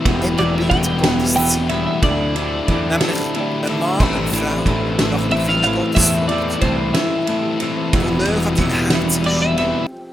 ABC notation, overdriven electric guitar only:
X:1
M:6/8
L:1/8
Q:3/8=61
K:Am
V:1 name="Overdriven electric guitar" clef=bass
[E,,B,,E,G,B,E] [E,,B,,E,G,B,E] [E,,B,,E,G,B,E] [E,,B,,E,G,B,E] [E,,B,,E,G,B,E] [E,,B,,E,G,B,E] | [D,A,DE] [D,A,DE] [D,A,DE] [D,A,DE] [D,A,DE] [D,A,DE] | [A,,E,A,CE] [A,,E,A,CE] [A,,E,A,CE] [A,,E,A,CE] [A,,E,A,CE] [A,,E,A,CE] | [A,,E,A,CE] [A,,E,A,CE] [A,,E,A,CE] [A,,E,A,CE] [A,,E,A,CE] [A,,E,A,CE] |
[E,,B,,E,G,B,E] [E,,B,,E,G,B,E] [E,,B,,E,G,B,E] [E,,B,,E,G,B,E] [E,,B,,E,G,B,E] [E,,B,,E,G,B,E] |]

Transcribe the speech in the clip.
Ebenbild Gottes zu sein. Nämlich ein Mann, eine Frau, die nach dem Willen Gottes fragt, wo näher an deinem Herz ist